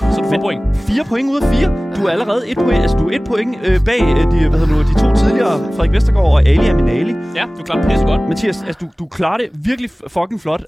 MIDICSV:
0, 0, Header, 1, 3, 480
1, 0, Start_track
1, 0, Key_signature, -1, "minor"
1, 0, Tempo, 645161
1, 1056, Time_signature, 4, 2, 24, 8
1, 6492, End_track
2, 0, Start_track
2, 0, Title_t, "Grand piano"
2, 0, Program_c, 0, 0
2, 0, Note_on_c, 0, 61, 86
2, 5, Note_on_c, 0, 64, 81
2, 9, Note_on_c, 0, 67, 103
2, 78, Note_off_c, 0, 61, 0
2, 81, Note_on_c, 0, 55, 92
2, 83, Note_off_c, 0, 64, 0
2, 85, Note_on_c, 0, 57, 78
2, 87, Note_off_c, 0, 67, 0
2, 90, Note_on_c, 0, 61, 76
2, 94, Note_on_c, 0, 64, 82
2, 98, Note_on_c, 0, 67, 100
2, 871, Note_off_c, 0, 55, 0
2, 873, Note_off_c, 0, 57, 0
2, 875, Note_off_c, 0, 61, 0
2, 877, Note_off_c, 0, 64, 0
2, 880, Note_off_c, 0, 67, 0
2, 1043, Note_on_c, 0, 53, 88
2, 1047, Note_on_c, 0, 57, 81
2, 1051, Note_on_c, 0, 60, 84
2, 1056, Note_on_c, 0, 62, 88
2, 1060, Note_on_c, 0, 65, 105
2, 1832, Note_off_c, 0, 53, 0
2, 1834, Note_off_c, 0, 57, 0
2, 1836, Note_off_c, 0, 60, 0
2, 1839, Note_off_c, 0, 62, 0
2, 1840, Note_off_c, 0, 65, 0
2, 1907, Note_on_c, 0, 53, 96
2, 1912, Note_on_c, 0, 57, 78
2, 1916, Note_on_c, 0, 60, 92
2, 1921, Note_on_c, 0, 62, 81
2, 1925, Note_on_c, 0, 65, 107
2, 2006, Note_off_c, 0, 60, 0
2, 2009, Note_on_c, 0, 55, 89
2, 2013, Note_on_c, 0, 58, 75
2, 2018, Note_on_c, 0, 60, 89
2, 2022, Note_on_c, 0, 64, 87
2, 2027, Note_on_c, 0, 67, 108
2, 2045, Note_off_c, 0, 53, 0
2, 2047, Note_off_c, 0, 57, 0
2, 2052, Note_off_c, 0, 62, 0
2, 2054, Note_off_c, 0, 65, 0
2, 2795, Note_off_c, 0, 55, 0
2, 2797, Note_off_c, 0, 58, 0
2, 2799, Note_off_c, 0, 60, 0
2, 2801, Note_off_c, 0, 64, 0
2, 2804, Note_off_c, 0, 67, 0
2, 2967, Note_on_c, 0, 53, 94
2, 2970, Note_on_c, 0, 57, 82
2, 2976, Note_on_c, 0, 60, 91
2, 2980, Note_on_c, 0, 65, 93
2, 2984, Note_on_c, 0, 69, 109
2, 3678, Note_off_c, 0, 57, 0
2, 3685, Note_on_c, 0, 55, 91
2, 3689, Note_on_c, 0, 57, 91
2, 3691, Note_off_c, 0, 53, 0
2, 3694, Note_on_c, 0, 61, 86
2, 3696, Note_off_c, 0, 60, 0
2, 3698, Note_off_c, 0, 65, 0
2, 3698, Note_on_c, 0, 64, 83
2, 3700, Note_off_c, 0, 69, 0
2, 3703, Note_on_c, 0, 67, 101
2, 3817, Note_off_c, 0, 55, 0
2, 3823, Note_off_c, 0, 57, 0
2, 3826, Note_off_c, 0, 61, 0
2, 3829, Note_on_c, 0, 55, 90
2, 3830, Note_off_c, 0, 64, 0
2, 3834, Note_on_c, 0, 57, 84
2, 3835, Note_off_c, 0, 67, 0
2, 3837, Note_on_c, 0, 61, 88
2, 3842, Note_on_c, 0, 64, 79
2, 3846, Note_on_c, 0, 67, 109
2, 3907, Note_off_c, 0, 55, 0
2, 3911, Note_off_c, 0, 57, 0
2, 3915, Note_off_c, 0, 61, 0
2, 3918, Note_on_c, 0, 55, 94
2, 3921, Note_off_c, 0, 64, 0
2, 3922, Note_on_c, 0, 57, 86
2, 3924, Note_off_c, 0, 67, 0
2, 3926, Note_on_c, 0, 61, 78
2, 3932, Note_on_c, 0, 64, 86
2, 3935, Note_on_c, 0, 67, 100
2, 4709, Note_off_c, 0, 55, 0
2, 4711, Note_off_c, 0, 57, 0
2, 4713, Note_off_c, 0, 61, 0
2, 4716, Note_off_c, 0, 64, 0
2, 4718, Note_off_c, 0, 67, 0
2, 4883, Note_on_c, 0, 53, 91
2, 4887, Note_on_c, 0, 57, 86
2, 4891, Note_on_c, 0, 60, 83
2, 4895, Note_on_c, 0, 62, 86
2, 4899, Note_on_c, 0, 65, 110
2, 5672, Note_off_c, 0, 53, 0
2, 5674, Note_off_c, 0, 57, 0
2, 5676, Note_off_c, 0, 60, 0
2, 5678, Note_off_c, 0, 62, 0
2, 5680, Note_off_c, 0, 65, 0
2, 5751, Note_on_c, 0, 53, 97
2, 5755, Note_on_c, 0, 57, 81
2, 5759, Note_on_c, 0, 60, 91
2, 5763, Note_on_c, 0, 62, 85
2, 5768, Note_on_c, 0, 65, 109
2, 5847, Note_off_c, 0, 60, 0
2, 5849, Note_on_c, 0, 55, 96
2, 5853, Note_on_c, 0, 58, 80
2, 5858, Note_on_c, 0, 60, 88
2, 5862, Note_on_c, 0, 64, 89
2, 5866, Note_on_c, 0, 67, 111
2, 5887, Note_off_c, 0, 53, 0
2, 5889, Note_off_c, 0, 57, 0
2, 5893, Note_off_c, 0, 62, 0
2, 5895, Note_off_c, 0, 65, 0
2, 6492, Note_off_c, 0, 55, 0
2, 6492, Note_off_c, 0, 58, 0
2, 6492, Note_off_c, 0, 60, 0
2, 6492, Note_off_c, 0, 64, 0
2, 6492, Note_off_c, 0, 67, 0
2, 6492, End_track
3, 0, Start_track
3, 0, Title_t, "Sub bass"
3, 0, Program_c, 1, 38
3, 0, Note_on_c, 1, 33, 101
3, 76, Note_off_c, 1, 33, 0
3, 476, Note_on_c, 1, 31, 89
3, 567, Note_off_c, 1, 31, 0
3, 1056, Note_on_c, 1, 26, 111
3, 1276, Note_off_c, 1, 26, 0
3, 2015, Note_on_c, 1, 28, 115
3, 2236, Note_off_c, 1, 28, 0
3, 2736, Note_on_c, 1, 31, 93
3, 2866, Note_off_c, 1, 31, 0
3, 2977, Note_on_c, 1, 29, 123
3, 3696, Note_on_c, 1, 33, 104
3, 3708, Note_off_c, 1, 29, 0
3, 3916, Note_off_c, 1, 33, 0
3, 4317, Note_on_c, 1, 31, 90
3, 4408, Note_off_c, 1, 31, 0
3, 4415, Note_on_c, 1, 33, 97
3, 4636, Note_off_c, 1, 33, 0
3, 4656, Note_on_c, 1, 37, 95
3, 4876, Note_off_c, 1, 37, 0
3, 4896, Note_on_c, 1, 26, 114
3, 5116, Note_off_c, 1, 26, 0
3, 5855, Note_on_c, 1, 28, 115
3, 6076, Note_off_c, 1, 28, 0
3, 6492, End_track
0, 0, End_of_file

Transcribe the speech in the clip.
Så du får men- point. Fire point ud af fire. Du er allerede et point, altså du er et point øh, bag øh, de, hvad hedder nu, de to tidligere, Frederik Vestergaard og Ali Aminali. Ja, du klarer pisse godt. Mathias, altså du, du klarer det virkelig fucking flot.